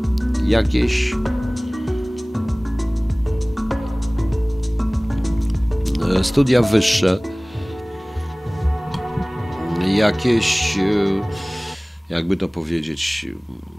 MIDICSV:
0, 0, Header, 1, 6, 480
1, 0, Start_track
1, 0, Tempo, 612245
1, 29, Time_signature, 4, 2, 24, 8
1, 9210, End_track
2, 0, Start_track
2, 0, Title_t, "String section"
2, 0, Program_c, 0, 48
2, 5787, Note_on_c, 0, 59, 64
2, 5787, Note_on_c, 0, 66, 62
2, 5787, Note_on_c, 0, 69, 79
2, 5788, Note_on_c, 0, 51, 66
2, 9210, Note_off_c, 0, 51, 0
2, 9210, Note_off_c, 0, 59, 0
2, 9210, Note_off_c, 0, 66, 0
2, 9210, Note_off_c, 0, 69, 0
2, 9210, End_track
3, 0, Start_track
3, 0, Title_t, "Kalimba"
3, 0, Program_c, 1, 108
3, 30, Note_on_c, 1, 57, 76
3, 154, Note_off_c, 1, 57, 0
3, 159, Note_on_c, 1, 59, 64
3, 264, Note_off_c, 1, 59, 0
3, 269, Note_on_c, 1, 63, 73
3, 393, Note_off_c, 1, 63, 0
3, 639, Note_on_c, 1, 66, 72
3, 702, Note_off_c, 1, 66, 0
3, 879, Note_on_c, 1, 57, 94
3, 984, Note_off_c, 1, 57, 0
3, 989, Note_on_c, 1, 59, 100
3, 1113, Note_off_c, 1, 59, 0
3, 1360, Note_on_c, 1, 63, 72
3, 1464, Note_off_c, 1, 63, 0
3, 1470, Note_on_c, 1, 66, 79
3, 1594, Note_off_c, 1, 66, 0
3, 1839, Note_on_c, 1, 57, 97
3, 1938, Note_off_c, 1, 57, 0
3, 1947, Note_on_c, 1, 57, 73
3, 2072, Note_off_c, 1, 57, 0
3, 2078, Note_on_c, 1, 61, 73
3, 2183, Note_off_c, 1, 61, 0
3, 2186, Note_on_c, 1, 64, 76
3, 2311, Note_off_c, 1, 64, 0
3, 2557, Note_on_c, 1, 69, 73
3, 2621, Note_off_c, 1, 69, 0
3, 2799, Note_on_c, 1, 57, 93
3, 2904, Note_off_c, 1, 57, 0
3, 2907, Note_on_c, 1, 61, 102
3, 3032, Note_off_c, 1, 61, 0
3, 3280, Note_on_c, 1, 64, 75
3, 3384, Note_off_c, 1, 64, 0
3, 3390, Note_on_c, 1, 69, 74
3, 3513, Note_off_c, 1, 69, 0
3, 3758, Note_on_c, 1, 57, 94
3, 3859, Note_off_c, 1, 57, 0
3, 3868, Note_on_c, 1, 57, 79
3, 3993, Note_off_c, 1, 57, 0
3, 3999, Note_on_c, 1, 61, 71
3, 4104, Note_off_c, 1, 61, 0
3, 4110, Note_on_c, 1, 64, 74
3, 4234, Note_off_c, 1, 64, 0
3, 4478, Note_on_c, 1, 69, 73
3, 4541, Note_off_c, 1, 69, 0
3, 4718, Note_on_c, 1, 57, 92
3, 4823, Note_off_c, 1, 57, 0
3, 4829, Note_on_c, 1, 61, 102
3, 4953, Note_off_c, 1, 61, 0
3, 5197, Note_on_c, 1, 76, 70
3, 5303, Note_off_c, 1, 76, 0
3, 5306, Note_on_c, 1, 69, 78
3, 5425, Note_off_c, 1, 69, 0
3, 5677, Note_on_c, 1, 64, 78
3, 5782, Note_off_c, 1, 64, 0
3, 9210, End_track
4, 0, Start_track
4, 0, Title_t, "Sub bass"
4, 0, Program_c, 2, 38
4, 31, Note_on_c, 2, 35, 94
4, 830, Note_off_c, 2, 35, 0
4, 881, Note_on_c, 2, 30, 82
4, 1188, Note_off_c, 2, 30, 0
4, 1949, Note_on_c, 2, 33, 92
4, 2749, Note_off_c, 2, 33, 0
4, 2799, Note_on_c, 2, 28, 83
4, 2883, Note_off_c, 2, 28, 0
4, 2909, Note_on_c, 2, 33, 93
4, 3827, Note_off_c, 2, 33, 0
4, 3869, Note_on_c, 2, 33, 95
4, 4669, Note_off_c, 2, 33, 0
4, 4718, Note_on_c, 2, 28, 82
4, 5026, Note_off_c, 2, 28, 0
4, 9210, End_track
5, 0, Start_track
5, 0, Title_t, "Udu"
5, 269, Note_on_c, 9, 64, 77
5, 347, Note_off_c, 9, 64, 0
5, 641, Note_on_c, 9, 64, 78
5, 719, Note_off_c, 9, 64, 0
5, 2560, Note_on_c, 9, 64, 76
5, 2639, Note_off_c, 9, 64, 0
5, 4107, Note_on_c, 9, 64, 68
5, 4186, Note_off_c, 9, 64, 0
5, 4476, Note_on_c, 9, 64, 86
5, 4555, Note_off_c, 9, 64, 0
5, 6391, Note_on_c, 9, 64, 80
5, 6470, Note_off_c, 9, 64, 0
5, 7941, Note_on_c, 9, 64, 78
5, 8019, Note_off_c, 9, 64, 0
5, 8315, Note_on_c, 9, 64, 85
5, 8393, Note_off_c, 9, 64, 0
5, 9210, End_track
6, 0, Start_track
6, 0, Title_t, "Drums"
6, 31, Note_on_c, 9, 36, 99
6, 31, Note_on_c, 9, 82, 37
6, 109, Note_off_c, 9, 36, 0
6, 110, Note_off_c, 9, 82, 0
6, 160, Note_on_c, 9, 82, 21
6, 238, Note_off_c, 9, 82, 0
6, 270, Note_on_c, 9, 82, 72
6, 348, Note_off_c, 9, 82, 0
6, 399, Note_on_c, 9, 45, 76
6, 402, Note_on_c, 9, 82, 31
6, 477, Note_off_c, 9, 45, 0
6, 480, Note_off_c, 9, 82, 0
6, 510, Note_on_c, 9, 36, 90
6, 510, Note_on_c, 9, 82, 42
6, 588, Note_off_c, 9, 36, 0
6, 589, Note_off_c, 9, 82, 0
6, 643, Note_on_c, 9, 82, 19
6, 721, Note_off_c, 9, 82, 0
6, 749, Note_on_c, 9, 82, 75
6, 827, Note_off_c, 9, 82, 0
6, 879, Note_on_c, 9, 82, 31
6, 957, Note_off_c, 9, 82, 0
6, 984, Note_on_c, 9, 38, 68
6, 988, Note_on_c, 9, 82, 39
6, 989, Note_on_c, 9, 36, 97
6, 1063, Note_off_c, 9, 38, 0
6, 1066, Note_off_c, 9, 82, 0
6, 1068, Note_off_c, 9, 36, 0
6, 1115, Note_on_c, 9, 45, 76
6, 1118, Note_on_c, 9, 82, 20
6, 1193, Note_off_c, 9, 45, 0
6, 1196, Note_off_c, 9, 82, 0
6, 1227, Note_on_c, 9, 82, 77
6, 1305, Note_off_c, 9, 82, 0
6, 1359, Note_on_c, 9, 82, 29
6, 1437, Note_off_c, 9, 82, 0
6, 1469, Note_on_c, 9, 36, 92
6, 1469, Note_on_c, 9, 82, 40
6, 1547, Note_off_c, 9, 82, 0
6, 1548, Note_off_c, 9, 36, 0
6, 1600, Note_on_c, 9, 82, 20
6, 1679, Note_off_c, 9, 82, 0
6, 1709, Note_on_c, 9, 82, 70
6, 1788, Note_off_c, 9, 82, 0
6, 1838, Note_on_c, 9, 45, 75
6, 1841, Note_on_c, 9, 82, 30
6, 1916, Note_off_c, 9, 45, 0
6, 1919, Note_off_c, 9, 82, 0
6, 1948, Note_on_c, 9, 36, 101
6, 1951, Note_on_c, 9, 82, 38
6, 2027, Note_off_c, 9, 36, 0
6, 2030, Note_off_c, 9, 82, 0
6, 2082, Note_on_c, 9, 82, 21
6, 2160, Note_off_c, 9, 82, 0
6, 2190, Note_on_c, 9, 82, 69
6, 2269, Note_off_c, 9, 82, 0
6, 2320, Note_on_c, 9, 82, 28
6, 2399, Note_off_c, 9, 82, 0
6, 2428, Note_on_c, 9, 36, 96
6, 2432, Note_on_c, 9, 82, 43
6, 2507, Note_off_c, 9, 36, 0
6, 2511, Note_off_c, 9, 82, 0
6, 2559, Note_on_c, 9, 45, 78
6, 2562, Note_on_c, 9, 82, 20
6, 2637, Note_off_c, 9, 45, 0
6, 2640, Note_off_c, 9, 82, 0
6, 2673, Note_on_c, 9, 82, 70
6, 2751, Note_off_c, 9, 82, 0
6, 2803, Note_on_c, 9, 82, 30
6, 2882, Note_off_c, 9, 82, 0
6, 2908, Note_on_c, 9, 36, 100
6, 2908, Note_on_c, 9, 38, 73
6, 2911, Note_on_c, 9, 82, 43
6, 2986, Note_off_c, 9, 38, 0
6, 2987, Note_off_c, 9, 36, 0
6, 2989, Note_off_c, 9, 82, 0
6, 3042, Note_on_c, 9, 82, 20
6, 3120, Note_off_c, 9, 82, 0
6, 3153, Note_on_c, 9, 82, 74
6, 3231, Note_off_c, 9, 82, 0
6, 3280, Note_on_c, 9, 45, 73
6, 3283, Note_on_c, 9, 82, 29
6, 3358, Note_off_c, 9, 45, 0
6, 3362, Note_off_c, 9, 82, 0
6, 3388, Note_on_c, 9, 36, 100
6, 3392, Note_on_c, 9, 82, 38
6, 3466, Note_off_c, 9, 36, 0
6, 3471, Note_off_c, 9, 82, 0
6, 3524, Note_on_c, 9, 82, 20
6, 3602, Note_off_c, 9, 82, 0
6, 3632, Note_on_c, 9, 82, 73
6, 3710, Note_off_c, 9, 82, 0
6, 3762, Note_on_c, 9, 82, 28
6, 3841, Note_off_c, 9, 82, 0
6, 3868, Note_on_c, 9, 36, 104
6, 3874, Note_on_c, 9, 82, 40
6, 3946, Note_off_c, 9, 36, 0
6, 3953, Note_off_c, 9, 82, 0
6, 4001, Note_on_c, 9, 45, 79
6, 4004, Note_on_c, 9, 82, 21
6, 4079, Note_off_c, 9, 45, 0
6, 4082, Note_off_c, 9, 82, 0
6, 4112, Note_on_c, 9, 82, 72
6, 4191, Note_off_c, 9, 82, 0
6, 4243, Note_on_c, 9, 82, 29
6, 4322, Note_off_c, 9, 82, 0
6, 4347, Note_on_c, 9, 36, 99
6, 4351, Note_on_c, 9, 82, 43
6, 4425, Note_off_c, 9, 36, 0
6, 4430, Note_off_c, 9, 82, 0
6, 4483, Note_on_c, 9, 82, 21
6, 4562, Note_off_c, 9, 82, 0
6, 4592, Note_on_c, 9, 82, 74
6, 4671, Note_off_c, 9, 82, 0
6, 4720, Note_on_c, 9, 45, 80
6, 4723, Note_on_c, 9, 82, 31
6, 4798, Note_off_c, 9, 45, 0
6, 4801, Note_off_c, 9, 82, 0
6, 4826, Note_on_c, 9, 36, 101
6, 4828, Note_on_c, 9, 38, 75
6, 4831, Note_on_c, 9, 82, 42
6, 4905, Note_off_c, 9, 36, 0
6, 4907, Note_off_c, 9, 38, 0
6, 4910, Note_off_c, 9, 82, 0
6, 4959, Note_on_c, 9, 82, 21
6, 5038, Note_off_c, 9, 82, 0
6, 5069, Note_on_c, 9, 82, 78
6, 5147, Note_off_c, 9, 82, 0
6, 5198, Note_on_c, 9, 82, 29
6, 5276, Note_off_c, 9, 82, 0
6, 5306, Note_on_c, 9, 82, 38
6, 5384, Note_off_c, 9, 82, 0
6, 5436, Note_on_c, 9, 45, 75
6, 5439, Note_on_c, 9, 82, 20
6, 5514, Note_off_c, 9, 45, 0
6, 5517, Note_off_c, 9, 82, 0
6, 5547, Note_on_c, 9, 82, 72
6, 5626, Note_off_c, 9, 82, 0
6, 5680, Note_on_c, 9, 82, 29
6, 5759, Note_off_c, 9, 82, 0
6, 5789, Note_on_c, 9, 82, 36
6, 5867, Note_off_c, 9, 82, 0
6, 5916, Note_on_c, 9, 45, 69
6, 5919, Note_on_c, 9, 82, 19
6, 5994, Note_off_c, 9, 45, 0
6, 5997, Note_off_c, 9, 82, 0
6, 6028, Note_on_c, 9, 82, 64
6, 6106, Note_off_c, 9, 82, 0
6, 6158, Note_on_c, 9, 82, 28
6, 6236, Note_off_c, 9, 82, 0
6, 6268, Note_on_c, 9, 82, 37
6, 6346, Note_off_c, 9, 82, 0
6, 6398, Note_on_c, 9, 82, 17
6, 6477, Note_off_c, 9, 82, 0
6, 6507, Note_on_c, 9, 82, 64
6, 6585, Note_off_c, 9, 82, 0
6, 6634, Note_on_c, 9, 45, 66
6, 6637, Note_on_c, 9, 82, 28
6, 6712, Note_off_c, 9, 45, 0
6, 6715, Note_off_c, 9, 82, 0
6, 6746, Note_on_c, 9, 82, 36
6, 6825, Note_off_c, 9, 82, 0
6, 6878, Note_on_c, 9, 82, 19
6, 6956, Note_off_c, 9, 82, 0
6, 6987, Note_on_c, 9, 82, 70
6, 7066, Note_off_c, 9, 82, 0
6, 7117, Note_on_c, 9, 82, 27
6, 7196, Note_off_c, 9, 82, 0
6, 7227, Note_on_c, 9, 82, 37
6, 7305, Note_off_c, 9, 82, 0
6, 7353, Note_on_c, 9, 45, 62
6, 7356, Note_on_c, 9, 82, 19
6, 7432, Note_off_c, 9, 45, 0
6, 7435, Note_off_c, 9, 82, 0
6, 7464, Note_on_c, 9, 82, 67
6, 7542, Note_off_c, 9, 82, 0
6, 7595, Note_on_c, 9, 82, 29
6, 7674, Note_off_c, 9, 82, 0
6, 7706, Note_on_c, 9, 82, 37
6, 7785, Note_off_c, 9, 82, 0
6, 7839, Note_on_c, 9, 82, 20
6, 7917, Note_off_c, 9, 82, 0
6, 7947, Note_on_c, 9, 82, 71
6, 8025, Note_off_c, 9, 82, 0
6, 8075, Note_on_c, 9, 45, 64
6, 8078, Note_on_c, 9, 82, 30
6, 8153, Note_off_c, 9, 45, 0
6, 8156, Note_off_c, 9, 82, 0
6, 8186, Note_on_c, 9, 82, 39
6, 8265, Note_off_c, 9, 82, 0
6, 8318, Note_on_c, 9, 82, 20
6, 8397, Note_off_c, 9, 82, 0
6, 8426, Note_on_c, 9, 82, 68
6, 8505, Note_off_c, 9, 82, 0
6, 8560, Note_on_c, 9, 82, 31
6, 8639, Note_off_c, 9, 82, 0
6, 8670, Note_on_c, 9, 82, 38
6, 8748, Note_off_c, 9, 82, 0
6, 8798, Note_on_c, 9, 45, 67
6, 8801, Note_on_c, 9, 82, 19
6, 8876, Note_off_c, 9, 45, 0
6, 8880, Note_off_c, 9, 82, 0
6, 8911, Note_on_c, 9, 82, 69
6, 8990, Note_off_c, 9, 82, 0
6, 9044, Note_on_c, 9, 82, 29
6, 9122, Note_off_c, 9, 82, 0
6, 9155, Note_on_c, 9, 82, 40
6, 9210, Note_off_c, 9, 82, 0
6, 9210, End_track
0, 0, End_of_file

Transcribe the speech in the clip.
jakieś e, studia wyższe, jakieś, e, jakby to powiedzieć,